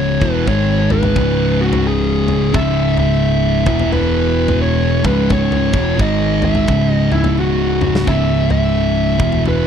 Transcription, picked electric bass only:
0.00 0.18 C#1 medium
0.22 0.46 E1 medium
0.47 1.13 G#1 medium
1.16 2.51 C#1 loud
2.55 3.63 C#1 medium
3.67 5.01 E1 medium
5.04 5.70 C#1 loud
5.74 5.98 E1 medium
6.00 6.65 G#1 medium
6.68 8.03 C#1 medium
8.07 9.16 C#1 loud
9.20 9.67 E1 medium

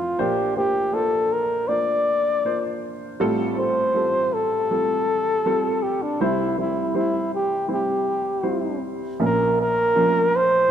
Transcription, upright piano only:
0.00 0.15 F1 medium
0.00 0.15 F2 medium
0.00 0.21 F3 soft
0.00 0.21 A3 medium
0.00 0.21 C4 soft
0.00 0.19 C5 medium
0.19 3.15 A#1 soft
0.19 3.16 A#2 soft
0.19 0.53 A#3 medium
0.19 0.53 D4 medium
0.19 0.53 F4 medium
0.19 0.53 C5 medium
0.57 0.91 A#3 soft
0.57 0.91 D4 soft
0.57 0.91 F4 soft
0.57 0.91 C5 medium
0.92 1.61 A#3 medium
0.92 1.61 D4 soft
0.92 1.62 F4 medium
0.92 1.62 C5 medium
1.69 2.37 A#3 medium
1.69 2.37 D4 soft
1.69 2.37 F4 soft
1.69 2.37 C5 medium
2.45 3.12 A#3 medium
2.45 3.13 D4 soft
2.45 3.13 F4 soft
2.45 3.13 C5 medium
3.20 6.16 A1 medium
3.20 6.16 A2 medium
3.20 3.54 G3 medium
3.20 3.54 C4 medium
3.20 3.54 F4 medium
3.20 3.54 A4 medium
3.57 3.91 G3 soft
3.57 3.91 C4 soft
3.57 3.91 F4 soft
3.57 3.92 A4 soft
3.95 4.62 G3 medium
3.95 4.63 C4 soft
3.95 4.63 F4 medium
3.95 4.63 A4 medium
4.71 5.38 G3 medium
4.71 5.38 C4 soft
4.71 5.38 F4 soft
4.71 5.38 A4 medium
5.46 6.13 G3 medium
5.46 6.13 C4 medium
5.46 6.13 F4 medium
5.46 6.13 A4 medium
6.21 9.17 C2 soft
6.21 9.16 C3 soft
6.21 6.54 G3 medium
6.21 6.54 C4 medium
6.21 6.54 E4 medium
6.21 6.54 C5 medium
6.58 6.91 G3 soft
6.58 6.91 C4 soft
6.58 6.92 E4 soft
6.58 6.92 C5 soft
6.94 7.62 G3 medium
6.94 7.62 C4 soft
6.94 7.62 E4 soft
6.94 7.63 C5 medium
7.68 8.37 G3 soft
7.68 8.37 C4 soft
7.68 8.37 E4 soft
7.68 8.37 C5 medium
8.43 9.12 G3 medium
8.43 9.12 C4 soft
8.43 9.12 E4 soft
8.43 9.12 C5 medium
9.20 10.66 A#1 medium
9.20 10.66 A#2 medium
9.20 9.88 F3 medium
9.20 9.88 A#3 medium
9.20 9.88 C#4 medium
9.20 9.88 A#4 medium
9.96 10.63 F3 medium
9.96 10.63 A#3 medium
9.96 10.63 C#4 medium
9.96 10.63 A#4 medium

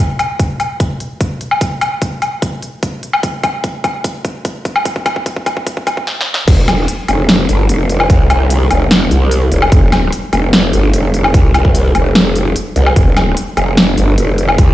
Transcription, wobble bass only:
6.48 6.87 F1 loud
7.08 7.47 F1 loud
7.49 7.68 G1 loud
7.69 8.08 F1 loud
8.10 8.69 C2 loud
8.71 9.10 F1 loud
9.11 9.50 C2 loud
9.52 9.70 F1 loud
9.72 10.11 F1 loud
10.33 10.72 F1 loud
10.73 10.92 G1 loud
10.94 11.33 F1 loud
11.34 11.93 C2 loud
11.95 12.54 F1 loud
12.76 12.95 C2 medium
12.96 13.35 F1 loud
13.57 13.96 F1 loud
13.98 14.16 G1 loud
14.18 14.57 F1 loud
14.58 14.73 C2 loud

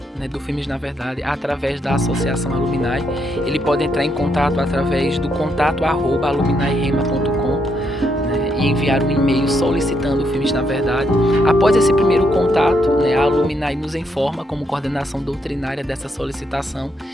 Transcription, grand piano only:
1.90 4.17 A#1 soft
2.20 2.68 A#4 soft
2.50 2.97 F4 soft
2.80 3.26 A#4 soft
3.08 3.37 C5 soft
3.37 3.82 A#4 soft
3.64 4.10 F4 soft
3.92 4.37 A#4 soft
4.21 4.65 F2 soft
4.48 4.93 A#4 soft
4.76 5.21 F4 soft
5.04 5.48 A#4 soft
5.31 5.59 C5 soft
5.58 6.02 A#4 soft
5.85 6.29 F4 soft
6.12 6.40 A#4 soft
6.39 8.55 A#1 soft
6.66 7.10 G#4 soft
6.93 7.37 D#4 soft
7.21 7.64 G#4 soft
7.49 7.76 A#4 soft
7.76 8.20 G#4 soft
8.02 8.48 D#4 soft
8.30 8.76 G#4 soft
8.59 11.04 A#1 soft
8.88 9.35 D#4 soft
9.16 9.65 C#4 soft
9.47 9.97 G#4 soft
9.79 10.10 A#4 soft
10.11 10.64 G#4 soft
10.44 10.96 D#4 soft
10.77 11.08 G#4 soft
11.09 13.39 A#1 soft
11.40 11.87 F4 soft
11.70 12.17 D4 soft
12.00 12.46 F4 soft
12.30 12.58 G4 soft
12.59 13.04 F4 soft
12.87 13.32 D4 soft
13.16 13.50 F4 soft
13.43 13.50 F2 soft

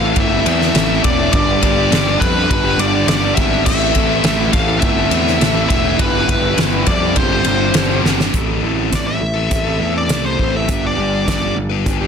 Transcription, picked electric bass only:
0.00 0.12 A1 medium
0.16 0.41 G1 medium
0.46 0.70 E2 loud
0.74 0.99 A1 loud
1.04 1.29 E1 medium
1.33 1.58 G1 loud
1.62 1.87 G1 medium
1.90 2.16 G1 loud
2.21 2.46 F2 medium
2.50 2.75 G1 loud
2.78 3.03 G1 medium
3.07 3.32 G1 loud
3.37 3.66 G#1 loud
3.66 3.91 A1 loud
3.95 4.20 A1 medium
4.24 4.49 A1 loud
4.53 4.78 A1 medium
4.82 5.07 G1 medium
5.11 5.36 E2 loud
5.41 5.66 A1 medium
5.70 5.95 E1 medium
5.99 6.24 G1 medium
6.29 6.54 G1 medium
6.57 6.82 G1 medium
6.87 7.17 F2 medium
7.16 7.41 G1 medium
7.46 7.70 G1 medium
7.74 8.00 G1 loud
8.04 8.29 G1 medium
8.34 8.62 A1 medium
8.63 8.91 A1 medium
8.92 9.20 A1 medium
9.21 9.50 A1 medium
9.51 9.79 A1 medium
9.80 10.08 E2 medium
10.10 10.38 C2 medium
10.39 10.67 A1 medium
10.69 10.96 G1 medium
10.97 11.25 G1 medium
11.28 11.55 G1 medium
11.55 11.84 G1 medium
11.86 12.07 G1 loud

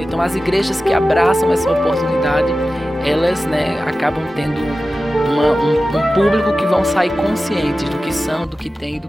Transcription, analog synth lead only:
0.85 1.09 G4 medium
1.11 1.66 A4 loud
1.65 1.93 D5 loud
1.92 2.99 C5 loud
5.13 5.38 A4 medium
5.40 5.90 A#4 medium
5.93 6.18 E5 loud
6.20 7.23 D5 loud

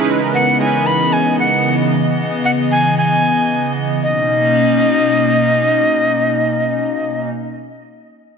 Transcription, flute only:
0.34 0.58 F#5 loud
0.60 0.88 G#5 loud
0.86 1.14 B5 loud
1.13 1.39 G#5 loud
1.40 1.76 F#5 medium
2.45 2.51 F#5 loud
2.71 2.95 G#5 loud
2.98 3.72 G#5 loud
4.03 7.31 D#5 loud

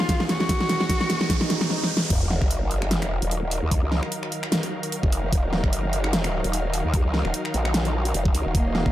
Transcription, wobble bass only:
2.10 2.40 D#1 loud
2.42 2.98 F#1 loud
2.98 3.20 F1 loud
3.22 3.61 D#1 loud
3.62 3.81 D#2 medium
3.82 4.01 C#2 loud
5.03 5.31 F1 loud
5.33 5.62 D#1 loud
5.64 6.43 F#1 loud
6.44 6.83 D#1 loud
6.85 7.03 D#2 medium
7.05 7.23 C#2 loud
7.25 7.32 D#1 loud
7.54 8.13 A#1 medium
8.14 8.33 F1 loud
8.35 8.44 C#2 loud
8.46 8.53 D#1 medium
8.55 8.84 D#1 loud
8.86 8.91 F#1 loud

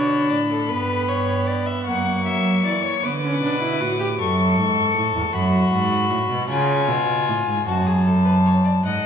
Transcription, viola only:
0.00 0.66 D4 medium
0.71 1.89 B3 medium
1.87 3.03 A#3 medium
3.04 3.12 B3 medium
3.25 3.43 C#4 medium
3.43 3.61 D4 medium
3.62 3.82 E4 medium
3.80 3.99 F#4 medium
4.00 4.08 G4 medium

